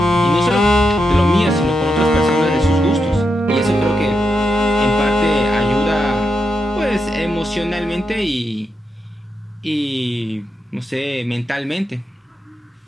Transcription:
Already playing: upright bass G#1
0.00 baritone saxophone F3
0.12 upright bass A#1
0.50 baritone saxophone G#3
0.63 upright bass C2
0.80 upright bass G#1
0.97 upright bass F1, baritone saxophone F3
1.13 upright bass F2
1.46 hollow-body jazz guitar D#3 A#3 C#4 G#4, baritone saxophone D#3
1.63 upright bass D#2
1.96 alto saxophone A#3
2.13 upright bass E2
2.47 alto saxophone C4
2.63 upright bass F2, alto saxophone C#4
2.97 alto saxophone C4
3.12 upright bass G2, alto saxophone A#3
3.48 hollow-body jazz guitar G#3 C4 G4 A#4
3.57 hollow-body jazz guitar G#3
3.63 upright bass G#1, baritone saxophone G#3, alto saxophone C4
3.67 hollow-body jazz guitar C4
3.74 hollow-body jazz guitar G4
3.82 hollow-body jazz guitar A#4

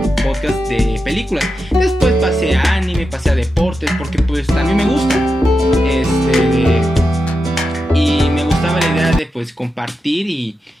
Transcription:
Already playing: nylon-string guitar D4
0.02 fm bass G1, steel-string acoustic guitar G2 D3 G3, shaker
0.18 fm bass G1, finger snap, shaker
0.34 finger snap, shaker
0.47 steel-string acoustic guitar G2 D3 G3, nylon-string guitar G4, shaker
0.65 shaker
0.79 fm bass G1, kick, shaker
0.97 shaker
1.08 steel-string acoustic guitar G2 D3 G3, shaker
1.27 shaker
1.40 steel-string acoustic guitar G2 D3 G3, finger snap, shaker
1.58 steel-string acoustic guitar G2 D3 G3, shaker
1.71 fm bass C2, nylon-string guitar F#4
1.89 shaker
2.00 fm bass D2, steel-string acoustic guitar D3 F#3 A3 D4 E4, kick, shaker
2.20 shaker
2.34 shaker
2.49 fm bass D2, steel-string acoustic guitar D3 F#3, shaker
2.64 fm bass D2, finger snap, shaker
2.82 finger snap, shaker
2.94 steel-string acoustic guitar D3 F#3, kick
3.12 shaker
3.25 fm bass D2, kick, shaker
3.42 shaker
3.57 steel-string acoustic guitar D3 F#3, kick
3.73 shaker
3.87 steel-string acoustic guitar D3 F#3, finger snap, shaker
4.04 steel-string acoustic guitar D3 F#3, shaker
4.18 fm bass B1, kick
4.35 shaker
4.48 fm bass C2, steel-string acoustic guitar E3 G3 C4 E4, grand piano C4 G4 E5, nylon-string guitar E4, kick, shaker
4.65 shaker
4.78 clap, shaker
4.85 nylon-string guitar G4
4.96 steel-string acoustic guitar G3 C4 E4, shaker
5.11 finger snap, clap, shaker
5.15 nylon-string guitar G4
5.27 shaker
5.42 fm bass C2, nylon-string guitar A4
5.59 steel-string acoustic guitar G3 C4 E4, shaker
5.71 fm bass C2, grand piano C4 G4 E5, kick, shaker
5.76 nylon-string guitar B4
5.90 shaker
6.04 steel-string acoustic guitar C3 E3 G3 C4 E4
6.08 nylon-string guitar A4
6.21 shaker
6.34 finger snap, clap, shaker
6.38 nylon-string guitar G4
6.51 shaker
6.63 fm bass E2, steel-string acoustic guitar E3 G3 B3, grand piano F#3 E5 F#5
6.68 grand piano G3, nylon-string guitar G4
6.83 shaker
6.96 fm bass E2, steel-string acoustic guitar E3 G3 B3, kick, shaker
7.13 shaker
7.28 clap
7.44 steel-string acoustic guitar E3 G3 B3, shaker
7.57 finger snap, clap, shaker
7.75 finger snap, shaker
7.90 fm bass E2, grand piano E5
8.05 steel-string acoustic guitar E3 G3 B3, shaker
8.19 fm bass E2, grand piano G3 G4 A4 F#5, kick, shaker
8.37 shaker
8.50 steel-string acoustic guitar E2 B2 E3 G3 B3, grand piano G5, kick, shaker
8.67 grand piano A5, shaker
8.81 grand piano B5, finger snap, clap, shaker
8.99 shaker
9.12 fm bass F#1, steel-string acoustic guitar E3 G3 B3 F#4, grand piano A5, kick

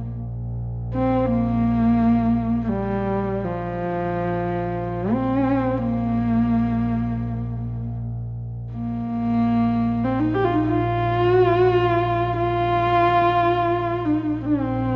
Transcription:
Already playing: double bass A#1, horsehead fiddle A#3
0.94 horsehead fiddle C4
1.26 horsehead fiddle A#3
2.64 horsehead fiddle A#3
2.69 horsehead fiddle G3
3.44 horsehead fiddle F3
3.92 double bass A#1
5.13 horsehead fiddle C4
5.77 horsehead fiddle A#3
8.72 horsehead fiddle A#3
9.11 double bass A#1
10.04 horsehead fiddle C4
10.20 horsehead fiddle D#4
10.34 horsehead fiddle G4
10.44 horsehead fiddle F4
10.52 horsehead fiddle D#4 F4
10.66 horsehead fiddle F4
11.26 horsehead fiddle F#4
11.42 horsehead fiddle F4
11.60 horsehead fiddle F#4
11.76 horsehead fiddle F4
12.37 horsehead fiddle F4
14.06 horsehead fiddle D#4
14.25 double bass A#1
14.46 horsehead fiddle C4

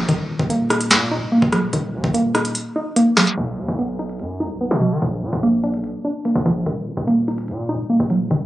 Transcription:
0.09 808-style bass D#1, synth pluck D#3, kick, closed hi-hat
0.29 808-style bass D1
0.39 808-style bass D#1, kick
0.50 synth pluck A#3, closed hi-hat
0.70 synth pluck D#4, cross-stick, closed hi-hat
0.81 closed hi-hat
0.91 808-style bass A#2, snare, clap, closed hi-hat
1.11 synth pluck D#4
1.17 808-style bass D#1
1.32 synth pluck A#3
1.42 808-style bass D#1, kick
1.52 synth pluck F#3, cross-stick, closed hi-hat
1.73 808-style bass D#1, synth pluck D#3, closed hi-hat
1.94 808-style bass D#2
2.04 808-style bass D#1, kick
2.14 synth pluck A#3, closed hi-hat
2.35 synth pluck D#4, cross-stick, closed hi-hat
2.45 closed hi-hat
2.55 closed hi-hat
2.76 synth pluck D#4
2.96 synth pluck A#3, closed hi-hat
3.17 synth pluck F#3, cross-stick, snare, clap, open hi-hat
3.27 snare
3.37 808-style bass B1, synth pluck B2
3.58 808-style bass D#2
3.68 808-style bass B1
3.79 synth pluck B3, closed hi-hat
3.99 synth pluck D#4, closed hi-hat
4.09 closed hi-hat
4.19 808-style bass F#2, closed hi-hat
4.40 synth pluck D#4
4.45 808-style bass B1
4.61 synth pluck B3
4.71 808-style bass B2
4.81 synth pluck F#3, closed hi-hat
4.92 808-style bass D#3
5.02 808-style bass A#1, synth pluck A#2, closed hi-hat
5.22 808-style bass A#2
5.33 808-style bass A#1
5.43 synth pluck A#3, closed hi-hat
5.63 synth pluck D4, closed hi-hat
5.74 808-style bass B1, closed hi-hat
5.84 closed hi-hat
6.05 synth pluck D4
6.25 synth pluck A#3, closed hi-hat
6.35 808-style bass A#1
6.46 808-style bass A#1, synth pluck F3, closed hi-hat
6.66 808-style bass D#1, synth pluck D#3, closed hi-hat
6.87 808-style bass D1
6.97 808-style bass D#1
7.07 synth pluck A#3, closed hi-hat
7.28 synth pluck D#4, closed hi-hat
7.38 closed hi-hat
7.48 808-style bass A#2, closed hi-hat
7.69 synth pluck D#4
7.74 808-style bass D#1
7.90 synth pluck A#3
8.00 808-style bass D#1
8.10 synth pluck F#3, closed hi-hat
8.31 808-style bass D#1, synth pluck D#3, closed hi-hat

